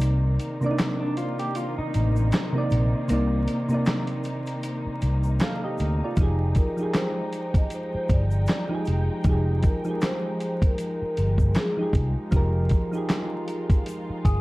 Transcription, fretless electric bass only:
Already playing: C2
1.78 muted fretless electric bass stroke
1.95 A1
2.71 A#1
3.10 C2
4.86 muted fretless electric bass stroke
5.02 C2
5.80 D2
6.17 F1
7.94 muted fretless electric bass stroke
8.10 G1
8.87 F1
9.25 F1
11.02 muted fretless electric bass stroke
11.18 G1
11.93 C2
12.32 F1
14.09 muted fretless electric bass stroke
14.25 G1

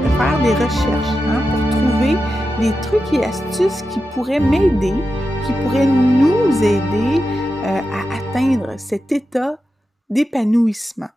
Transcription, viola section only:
0.05 F#4 A4
0.76 A3 F#5
2.94 F#4 A4
4.38 D4 G4
4.74 D4 G4

